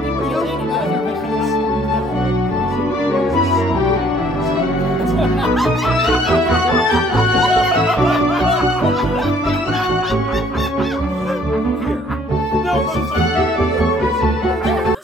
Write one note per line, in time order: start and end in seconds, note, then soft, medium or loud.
0.00 0.40 C#2 medium
0.00 0.81 E4 medium
0.00 0.39 A4 medium
0.00 0.20 D5 medium
0.00 0.20 D6 medium
0.20 0.28 C#4 medium
0.20 0.41 C#5 medium
0.20 0.41 C#6 medium
0.40 0.83 D2 medium
0.40 0.49 B3 medium
0.40 0.83 F#4 medium
0.40 0.62 B4 medium
0.40 0.62 B5 medium
0.62 0.83 A3 medium
0.62 0.83 A4 medium
0.62 0.83 A5 medium
0.83 1.25 E2 medium
0.83 0.91 F#3 medium
0.83 1.67 D4 medium
0.83 1.04 F#4 medium
0.83 1.25 A4 medium
0.83 1.04 F#5 medium
1.04 1.25 G3 medium
1.04 1.25 G4 medium
1.04 1.12 G5 medium
1.26 1.67 D2 medium
1.26 1.87 A3 medium
1.26 1.67 A4 medium
1.26 1.87 A4 medium
1.26 1.87 A5 loud
1.68 2.09 C#2 medium
1.68 2.09 C#4 medium
1.68 2.08 F#4 medium
1.88 1.97 A3 medium
1.88 2.09 A4 medium
1.88 1.96 A5 medium
2.09 2.50 B1 medium
2.09 2.50 F#3 medium
2.09 2.50 D4 medium
2.09 2.50 F#4 medium
2.09 2.51 F#4 medium
2.09 2.50 F#5 loud
2.50 2.92 F#1 medium
2.50 2.72 A3 medium
2.50 2.92 D4 medium
2.50 2.92 F#4 medium
2.50 2.71 A4 medium
2.50 2.72 A5 medium
2.71 2.92 B3 medium
2.71 2.92 B4 medium
2.71 2.93 B5 medium
2.92 3.34 C#2 medium
2.92 3.13 D4 loud
2.92 3.34 F#4 medium
2.92 3.34 A#4 medium
2.92 3.13 D5 loud
2.92 3.00 D6 medium
3.13 3.34 C#4 medium
3.13 3.34 C#5 medium
3.13 3.22 C#6 medium
3.34 3.76 F#2 medium
3.34 3.55 B3 medium
3.34 3.75 E4 medium
3.34 3.75 F#4 medium
3.34 3.55 B4 medium
3.34 3.55 B5 loud
3.55 3.76 A#3 medium
3.55 3.76 A#4 medium
3.55 3.76 A#5 medium
3.75 4.18 B1 medium
3.75 3.96 G3 medium
3.75 4.60 D4 medium
3.75 4.17 F#4 medium
3.75 3.96 G4 loud
3.75 3.97 G5 loud
3.97 4.18 F#3 medium
3.97 4.18 F#4 medium
3.97 4.18 F#5 medium
4.18 4.59 G1 medium
4.18 4.37 E3 medium
4.18 4.26 E4 medium
4.18 5.02 G4 medium
4.18 4.37 E5 medium
4.39 4.59 E3 medium
4.39 4.59 E4 medium
4.39 4.59 E5 loud
4.59 5.01 F#1 medium
4.59 5.21 F#3 medium
4.59 5.02 C#4 medium
4.59 5.21 F#4 medium
4.59 5.21 F#5 medium
5.01 5.43 A1 loud
5.01 5.44 B3 medium
5.01 5.44 F#4 medium
5.22 5.43 F#3 medium
5.22 5.43 F#4 medium
5.22 5.30 F#5 medium
5.43 5.52 B1 medium
5.43 5.65 B3 medium
5.43 5.52 D#4 medium
5.43 5.52 A4 medium
5.43 5.51 B4 loud
5.43 5.51 B5 loud
5.65 5.73 B1 medium
5.65 5.73 D#4 medium
5.65 5.86 D#4 medium
5.65 5.73 A4 medium
5.65 5.73 D#5 medium
5.65 5.85 D#6 loud
5.85 5.95 B1 medium
5.85 5.94 D#4 medium
5.85 5.94 E4 loud
5.85 5.95 A4 medium
5.85 6.06 E5 medium
5.85 6.07 E6 loud
6.07 6.15 B1 medium
6.07 6.15 D#4 medium
6.07 6.15 F#4 medium
6.07 6.15 A4 medium
6.07 6.28 F#5 loud
6.07 6.28 F#6 loud
6.27 6.36 E2 medium
6.27 6.36 B3 medium
6.27 6.49 E4 loud
6.27 6.36 G4 medium
6.27 6.49 E5 loud
6.27 6.36 E6 loud
6.48 6.57 E2 medium
6.48 6.58 B3 medium
6.48 6.71 F#4 loud
6.48 6.58 G4 medium
6.48 6.70 F#5 loud
6.48 6.70 F#6 loud
6.69 6.79 E2 medium
6.69 6.78 B3 medium
6.69 6.79 G4 medium
6.69 6.92 A4 loud
6.69 6.91 A5 loud
6.69 6.91 A6 loud
6.91 7.00 E2 medium
6.91 6.99 B3 medium
6.91 7.00 G4 medium
6.91 7.13 G4 medium
6.91 7.12 G5 loud
6.91 7.13 G6 loud
7.12 7.22 A1 loud
7.12 7.21 C#4 medium
7.12 7.75 F#4 loud
7.12 7.21 A4 medium
7.12 7.75 F#5 loud
7.12 7.75 F#6 loud
7.34 7.43 A1 medium
7.34 7.42 C#4 medium
7.34 7.42 A4 medium
7.55 7.64 A1 medium
7.55 7.63 C#4 medium
7.55 7.63 A4 medium
7.76 7.85 A1 medium
7.76 7.84 C#4 medium
7.76 7.85 E4 medium
7.76 7.84 A4 medium
7.76 7.98 E5 loud
7.76 7.97 E6 loud
7.97 8.06 B1 medium
7.97 8.05 D4 medium
7.97 8.40 D4 loud
7.97 8.05 F#4 medium
7.97 8.40 D5 loud
7.97 8.39 D6 loud
8.19 8.27 B1 medium
8.19 8.27 D4 medium
8.19 8.27 F#4 medium
8.40 8.48 B1 medium
8.40 8.48 D4 medium
8.40 8.48 F#4 medium
8.40 8.82 F#4 medium
8.40 8.82 F#5 loud
8.40 8.82 F#6 loud
8.61 8.69 B1 medium
8.61 8.69 D4 medium
8.61 8.69 F#4 medium
8.82 8.90 G1 medium
8.82 9.24 B3 medium
8.82 8.90 D4 medium
8.82 8.90 E4 medium
8.82 9.24 B4 medium
8.82 9.24 B5 loud
9.02 9.12 G1 medium
9.02 9.10 D4 medium
9.02 9.10 E4 medium
9.24 9.33 G1 medium
9.24 9.32 D4 medium
9.24 9.46 D4 medium
9.24 9.32 E4 medium
9.24 9.46 D5 medium
9.24 9.45 D6 loud
9.45 9.54 G1 medium
9.45 9.53 D4 medium
9.45 9.53 E4 medium
9.45 9.67 E4 medium
9.45 9.67 E5 medium
9.45 9.68 E6 loud
9.67 9.76 A1 medium
9.67 9.75 D4 medium
9.67 10.10 F#4 medium
9.67 9.75 F#4 medium
9.67 10.10 F#5 medium
9.67 10.11 F#6 loud
9.89 9.97 A1 medium
9.89 9.97 D4 medium
9.89 9.97 F#4 medium
10.11 10.19 A1 medium
10.11 10.19 A3 medium
10.11 10.53 C#4 medium
10.11 10.19 G4 medium
10.11 10.53 C#5 medium
10.11 10.54 C#6 medium
10.32 10.41 A1 medium
10.32 10.40 A3 medium
10.32 10.40 G4 medium
10.54 10.63 D2 medium
10.54 10.63 A3 medium
10.54 10.98 C#4 medium
10.54 10.63 F#4 medium
10.54 10.98 C#5 medium
10.54 10.98 C#6 medium
10.77 10.85 D2 medium
10.77 10.85 A3 medium
10.77 10.85 F#4 medium
10.98 11.07 D2 medium
10.98 11.39 F#3 medium
10.98 11.86 D4 medium
10.98 11.86 D5 medium
10.98 11.86 D6 medium
11.21 11.29 D2 medium
11.42 11.51 D2 medium
11.42 11.64 A3 medium
11.64 11.73 D2 medium
11.64 11.72 B3 medium
11.86 11.94 D2 medium
11.86 11.94 D4 medium
12.07 12.16 D2 medium
12.07 12.29 C#4 medium
12.29 12.38 D2 medium
12.29 12.38 A3 medium
12.29 12.37 F#4 medium
12.29 12.70 A4 medium
12.29 12.70 A5 loud
12.51 12.60 D2 medium
12.51 12.59 A3 medium
12.51 12.59 F#4 medium
12.72 12.81 D2 medium
12.72 12.81 A3 medium
12.72 12.80 F#4 medium
12.72 12.80 C#5 loud
12.72 12.94 C#6 loud
12.94 13.02 D2 medium
12.94 13.02 A3 medium
12.94 13.02 F#4 medium
12.94 13.02 D5 medium
12.94 13.15 D6 medium
13.15 13.24 E2 medium
13.15 13.23 A3 medium
13.15 13.24 G4 medium
13.15 13.96 A4 loud
13.15 13.36 F#5 loud
13.15 13.36 F#6 loud
13.36 13.45 E2 medium
13.36 13.45 A3 medium
13.36 13.45 G4 medium
13.36 13.58 E5 medium
13.36 13.57 E6 medium
13.57 13.66 E2 medium
13.57 13.65 A3 medium
13.57 13.65 G4 medium
13.57 13.79 D5 medium
13.57 13.65 D6 loud
13.78 13.87 E2 medium
13.78 13.87 A3 medium
13.78 13.87 G4 medium
13.78 14.00 C#5 medium
13.78 13.99 C#6 loud
14.00 14.08 D2 medium
14.00 14.08 A3 medium
14.00 14.08 F#4 medium
14.00 14.42 B4 medium
14.00 14.08 B4 loud
14.00 14.21 B5 loud
14.22 14.30 D2 medium
14.22 14.30 A3 medium
14.22 14.30 F#4 medium
14.22 14.30 A4 medium
14.22 14.43 A5 loud
14.43 14.51 D2 medium
14.43 14.51 A3 medium
14.43 14.51 F#4 medium
14.43 14.95 A4 loud
14.43 14.51 F#5 loud
14.63 14.72 D2 medium
14.63 14.72 A3 medium
14.63 14.72 F#4 medium
14.63 14.85 G4 medium
14.63 14.71 G5 loud
14.85 14.94 D2 medium
14.85 14.93 A3 medium
14.85 14.93 F#4 medium
14.85 14.95 A4 loud
14.85 14.93 A5 loud